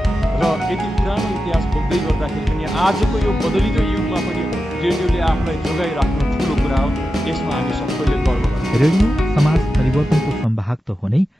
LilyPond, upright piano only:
\new Staff \with { instrumentName = "Upright piano" } { \time 4/4 \key gis \minor \tempo 4 = 161 dis''8 e''8 fis''8 fis''8 gis''2~ | gis''2. r4 | cis'8 b4 cis'8 dis'2 | ais4. r2 r8 |
cis'8 b4 cis'2~ cis'8 | b8 cis'8 dis'8 fis'2 r8 | dis'8 fis'4 gis'4. gis'4 | }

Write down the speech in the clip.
र यति पुरानो इतिहास बोक्दै गर्दाखेरि पनि आजको यो बदलिदो युगमा पनि रेडियोले आफूलाई जोगाइराख्नु ठूलो कुरा हो। यसमा हामी सबैले गर्व गरौं। रेडियो समाज परिवर्तनको सम्भाग त हो नै